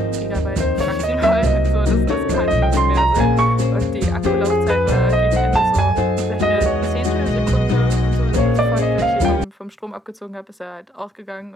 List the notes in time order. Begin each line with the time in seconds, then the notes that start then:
Already playing: G#1 G#2 F3 C4 D#4 F4 A#4 C5 D#5
0.13 snare, shaker
0.35 D#2, kick, snare, shaker
0.56 D#2 D#3 F3 C4 D#4, kick, cross-stick, snare, shaker
0.60 C5
0.78 D#2 C#5, snare, shaker
0.99 D#5, snare, shaker
1.21 F#3 A#3 D#4 E5, kick, snare, shaker
1.40 C2 C3 F#4 A#4 C5, kick, cross-stick, snare, shaker
1.46 D#5
1.64 snare, shaker
1.86 F#3 A#3 D#4, snare, shaker
2.07 D#2 C#4 D#4 A4 C#5, kick, cross-stick, snare, shaker
2.26 F2 A4 C5, kick, snare, shaker
2.30 F3 C#5 D#5
2.34 C5
2.48 C2 D#5, snare, shaker
2.62 G5
2.72 C#4 D#4 A4, cross-stick, snare, shaker
2.77 C6
2.94 A#5, kick, snare, shaker
3.12 A#1 G#4 C5, kick, snare, shaker
3.17 A#3 C#4 G#4 C5 F5 G#5
3.37 C#6, cross-stick, snare, shaker
3.59 C#4 G#4 C5, snare, shaker
3.80 F2, kick, snare, shaker
4.02 F2 F3, kick, cross-stick, snare, shaker
4.23 F2 C#4 G4 G#4 C5, snare, shaker
4.44 G#4 C5 G#5, snare, shaker
4.50 G#4
4.66 B4, kick, snare, shaker
4.86 B1 B3 D#4 A4 C5, kick, cross-stick, snare, shaker
4.90 C5 D#5 F#5
5.09 D#5, snare, shaker
5.31 D#4 A4 C5, snare, shaker
5.36 F#5
5.53 F#2 A5, kick, cross-stick, snare, shaker
5.74 F#2 F#3, kick, snare, shaker
5.79 G#5
5.95 F#2 D#4 A4 C5 D#5 F#5, snare, shaker
6.18 cross-stick, snare, shaker
6.39 G#3 D#4 F#4 D#5, kick, snare, shaker
6.58 E2 E3 G#3 F#4 G#4 B4 D#5, kick, snare, shaker
6.64 C#5 F#5
6.82 cross-stick, snare, shaker
7.04 G#3 D#4 F#4, snare, shaker
7.26 B1, kick, snare, shaker
7.47 B1 B2, kick, cross-stick, snare, shaker
7.69 B1 G#3 D#4 F#4, snare, shaker
7.91 snare, shaker
8.12 kick, snare, shaker
8.32 A#1 A#3 C#4 G#4 C5, kick, cross-stick, snare, shaker
8.38 C#5 F5
8.55 D5, snare, shaker
8.77 C#4 G#4 C5, snare, shaker
8.82 D#5
8.98 C#2 F5, kick, cross-stick, snare, shaker
9.18 D#2 D#3 G3 C#4 F4 G4 A#4, kick, snare, shaker
9.22 C#5 F5 G5